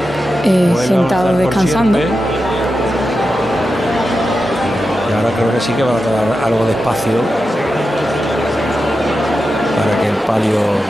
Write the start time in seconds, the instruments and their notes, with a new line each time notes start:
Already playing: grand piano D2 A2 D4 F4 D5 E5, double bass section D2, cello section D3, bassoon A3, viola section A3, french horn section A3 F4, violin section E4 A4, clarinet G4, flute F6
0.27 bassoon A3, violin section D4, grand piano A4 F5, clarinet A4, flute F6
0.64 violin section C4, grand piano D4
1.00 grand piano C2 E5, double bass section C2, cello section C3, bassoon A3, viola section A3, french horn section E4, violin section A4, clarinet C5, flute E6
1.37 grand piano C3, viola section G3
1.74 grand piano A3, viola section A3, violin section E4, clarinet A4
2.09 violin section E4, grand piano E4 G5
2.44 viola section A3, violin section C4, grand piano A4 A#5
2.82 grand piano A3 A5
3.14 double bass section A#1, cello section A#2, viola section A#3, french horn section A#3 D4, bassoon A#3, violin section D4 G4, clarinet G4, grand piano G5, flute D6
3.19 grand piano A#1
3.50 viola section C4
3.54 grand piano F2
3.86 double bass section A1, cello section A2, bassoon A#3, grand piano A#3 F5, violin section D5, flute D6
4.25 grand piano D4
4.58 double bass section G1, grand piano G2 G5, cello section G2, viola section A#3, bassoon A#3, violin section E4 D5, clarinet C5, flute D6
4.96 grand piano D4 D5, violin section D4, clarinet A#4
5.33 double bass section A1, grand piano A2 F5, timpani A2, viola section A3, bassoon A3, french horn section A3 C#4, violin section C#4 C#5, clarinet A4, flute C#6
5.37 cello section A2
5.74 grand piano E3
6.12 grand piano A3 E5, bassoon C#4, flute C#6
6.50 grand piano C#4, bassoon E4
6.90 bassoon D4, grand piano A4 G5, flute E6
7.29 grand piano A3 F5, bassoon C#4
7.65 grand piano D2 E5, double bass section D2, timpani D3, cello section D3, viola section A3, bassoon A3, french horn section F4, violin section A4, flute F6
7.69 violin section F4
8.05 grand piano A2
8.43 bassoon A3, grand piano A3 D5, clarinet G4, flute F6
8.81 clarinet F4, grand piano F4
9.17 bassoon A3, clarinet A4, grand piano A4 F5, flute F6
9.56 grand piano A3
9.91 grand piano C2 E5, double bass section C2, cello section C3, bassoon A3, french horn section A3 E4, violin section E4, clarinet A4, flute E6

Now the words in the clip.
eh, sentados descansando. sierpes. Y ahora creo que sí que va a quedar algo de espacio para que el palio